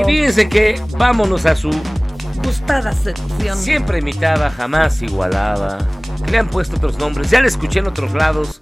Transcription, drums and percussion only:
0.04 kick loud
0.04 closed hi-hat medium
0.04 shaker soft
0.17 closed hi-hat medium
0.28 finger snap medium
0.28 open hi-hat loud
0.28 shaker medium
0.41 closed hi-hat soft
0.41 shaker soft
0.52 finger snap medium
0.52 kick loud
0.52 snare loud
0.52 closed hi-hat medium
0.52 shaker soft
0.65 snare soft
0.65 closed hi-hat medium
0.76 open hi-hat medium
0.76 shaker medium
0.89 closed hi-hat soft
0.89 shaker soft
1.00 kick loud
1.00 snare medium
1.00 closed hi-hat medium
1.00 shaker soft
1.13 snare medium
1.13 closed hi-hat medium
1.24 kick medium
1.24 snare medium
1.24 open hi-hat loud
1.24 shaker medium
1.37 snare medium
1.37 closed hi-hat soft
1.37 shaker soft
1.48 kick loud
1.48 snare medium
1.48 closed hi-hat medium
1.48 shaker soft
1.61 closed hi-hat medium
1.72 snare loud
1.72 open hi-hat medium
1.72 shaker medium
1.85 snare medium
1.85 closed hi-hat soft
1.85 shaker soft
1.96 kick loud
1.96 closed hi-hat medium
1.96 shaker soft
2.09 closed hi-hat medium
2.20 finger snap medium
2.20 open hi-hat loud
2.20 shaker medium
2.33 closed hi-hat soft
2.33 shaker soft
2.44 finger snap medium
2.44 kick loud
2.44 snare loud
2.44 closed hi-hat medium
2.44 shaker soft
2.57 closed hi-hat medium
2.68 kick medium
2.68 open hi-hat medium
2.68 shaker medium
2.81 closed hi-hat soft
2.81 shaker soft
2.92 kick loud
2.92 closed hi-hat medium
2.92 shaker soft
3.05 closed hi-hat medium
3.16 finger snap medium
3.16 open hi-hat loud
3.16 shaker medium
3.29 closed hi-hat soft
3.29 shaker soft
3.40 kick loud
3.40 snare loud
3.40 closed hi-hat medium
3.40 shaker soft
3.53 closed hi-hat medium
3.64 open hi-hat medium
3.64 shaker medium
3.77 closed hi-hat soft
3.77 shaker soft
3.88 kick loud
3.88 closed hi-hat medium
3.88 shaker soft
4.01 closed hi-hat medium
4.12 finger snap medium
4.12 open hi-hat loud
4.12 shaker medium
4.25 closed hi-hat soft
4.25 shaker soft
4.36 finger snap medium
4.36 kick loud
4.36 snare loud
4.36 closed hi-hat medium
4.36 shaker soft
4.49 snare soft
4.49 closed hi-hat medium
4.60 open hi-hat medium
4.60 shaker medium
4.73 closed hi-hat soft
4.73 shaker soft
4.84 kick loud
4.84 closed hi-hat medium
4.84 shaker soft
4.97 closed hi-hat medium
5.08 finger snap medium
5.08 kick medium
5.08 open hi-hat loud
5.08 shaker medium
5.21 closed hi-hat soft
5.21 shaker soft
5.32 kick loud
5.32 snare loud
5.32 closed hi-hat medium
5.32 shaker soft
5.45 closed hi-hat medium
5.56 open hi-hat loud
5.56 shaker medium
5.69 closed hi-hat soft
5.69 shaker soft
5.80 kick loud
5.80 closed hi-hat medium
5.80 shaker soft
5.93 closed hi-hat medium
6.04 finger snap medium
6.04 open hi-hat loud
6.04 shaker medium
6.17 closed hi-hat soft
6.17 shaker soft
6.28 finger snap medium
6.28 kick loud
6.28 snare loud
6.28 closed hi-hat medium
6.28 shaker soft
6.41 closed hi-hat medium
6.52 kick medium
6.52 open hi-hat loud
6.52 shaker medium
6.65 closed hi-hat soft
6.65 shaker soft
6.76 kick loud
6.76 closed hi-hat medium
6.76 shaker soft
6.89 closed hi-hat soft
7.00 finger snap medium
7.00 open hi-hat loud
7.00 shaker medium
7.13 closed hi-hat soft
7.13 shaker soft
7.24 kick loud
7.24 snare loud
7.24 closed hi-hat medium
7.24 shaker soft
7.37 closed hi-hat medium
7.48 open hi-hat loud
7.48 shaker medium
7.61 closed hi-hat soft
7.61 shaker soft
7.72 kick loud
7.72 closed hi-hat medium
7.72 shaker soft
7.85 closed hi-hat medium
7.96 finger snap medium
7.96 open hi-hat loud
7.96 shaker medium
8.09 closed hi-hat soft
8.09 shaker soft
8.20 finger snap medium
8.20 kick loud
8.20 snare loud
8.20 closed hi-hat medium
8.20 shaker soft
8.33 snare soft
8.33 closed hi-hat soft
8.44 open hi-hat loud
8.44 shaker medium

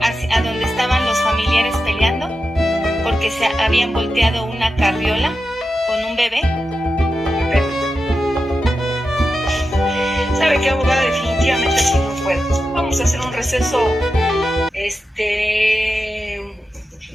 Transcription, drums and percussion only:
0.22 bombo low medium
0.36 bombo low medium
0.64 bombo rim soft
0.64 bombo low soft
0.91 bombo low medium
1.32 bombo low medium
1.46 bombo low medium
1.74 bombo rim soft
1.74 bombo low soft
1.87 bombo low soft
2.01 bombo low medium
2.43 bombo low soft
2.56 bombo low medium
2.84 bombo rim soft
2.84 bombo low soft
2.98 bombo low soft
3.11 bombo low medium
3.54 bombo low soft
3.67 bombo low medium
3.95 bombo rim soft
3.95 bombo low soft
4.22 bombo low medium
4.64 bombo low soft
4.77 bombo low medium
5.05 bombo rim soft
5.05 bombo low soft
5.19 bombo low medium
6.43 bombo low medium
6.85 bombo low soft
6.99 bombo low medium
7.26 bombo rim soft
7.26 bombo low soft
7.40 bombo low medium
7.54 bombo low medium
7.95 bombo low soft
8.09 bombo low medium
8.37 bombo rim soft
8.37 bombo low soft
8.51 bombo low soft
8.64 bombo low medium
9.05 bombo low soft
9.19 bombo low medium
9.47 bombo rim soft
9.47 bombo low soft
9.60 bombo low soft
9.74 bombo low medium
10.16 bombo low soft
10.29 bombo low medium
10.56 bombo rim soft
10.56 bombo low soft
10.70 bombo low soft
10.83 bombo low medium
11.25 bombo low soft
11.39 bombo low medium
11.66 bombo rim soft
11.66 bombo low soft
11.80 bombo low medium
11.94 bombo low medium
12.36 bombo low soft
12.50 bombo low medium
12.77 bombo rim soft
12.77 bombo low soft
12.91 bombo low soft
13.04 bombo low medium
13.45 bombo low soft
13.58 bombo low medium
13.86 bombo rim soft
13.86 bombo low soft
14.00 bombo low soft
14.14 bombo low medium
14.56 bombo low soft

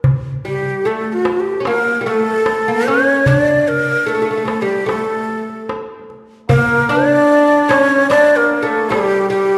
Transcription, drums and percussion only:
0.04 darbuka dum medium
0.65 darbuka ka soft
1.25 darbuka tek medium
1.46 darbuka ka soft
1.65 darbuka tek medium
2.05 darbuka ka soft
2.46 darbuka tek medium
3.26 darbuka dum medium
3.47 darbuka ka soft
3.68 darbuka ka soft
3.88 darbuka ka soft
4.08 darbuka ka soft
4.48 darbuka tek medium
4.89 darbuka tek medium
5.29 darbuka ka soft
5.49 darbuka ka soft
5.69 darbuka tek medium
6.10 darbuka ka soft
6.49 darbuka dum medium
6.70 darbuka ka soft
6.90 darbuka ka soft
7.11 darbuka ka soft
7.71 darbuka tek medium
8.11 darbuka tek medium
8.51 darbuka ka soft
8.92 darbuka tek medium
9.12 darbuka ka soft
9.32 darbuka ka soft

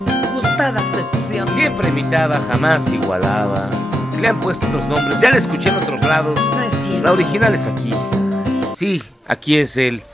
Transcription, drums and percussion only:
0.08 pandeiro medium
0.23 pandeiro medium
0.44 pandeiro medium
0.63 pandeiro soft
0.78 pandeiro medium
0.94 pandeiro medium
1.13 pandeiro medium
1.33 pandeiro soft
1.48 pandeiro medium
1.64 pandeiro medium
1.84 pandeiro medium
2.03 pandeiro soft
2.18 pandeiro medium
2.33 pandeiro medium
2.53 pandeiro medium
2.72 pandeiro soft
2.87 pandeiro medium
3.03 pandeiro medium
3.23 pandeiro medium
3.41 pandeiro soft
3.56 pandeiro medium
3.72 pandeiro medium
3.93 pandeiro medium
4.11 pandeiro soft
4.26 pandeiro medium
4.42 pandeiro medium
4.62 pandeiro medium
4.81 pandeiro soft
4.95 pandeiro medium
5.11 pandeiro medium
5.32 pandeiro medium
5.51 pandeiro soft
5.66 pandeiro medium
5.82 pandeiro medium
6.02 pandeiro medium
6.21 pandeiro soft
6.36 pandeiro medium
6.52 pandeiro medium
6.72 pandeiro medium
6.91 pandeiro soft
7.06 pandeiro medium
7.22 pandeiro medium
7.43 pandeiro medium
7.61 pandeiro soft
7.77 pandeiro medium
7.92 pandeiro medium
8.13 pandeiro medium
8.31 pandeiro soft
8.47 pandeiro medium
8.62 pandeiro medium

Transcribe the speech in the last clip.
Gustada sección. siempre imitada, jamás igualada. Que le han puesto otros nombres. Ya la escuché en otros lados. No es cierto. La original es aquí. Sí, aquí es él.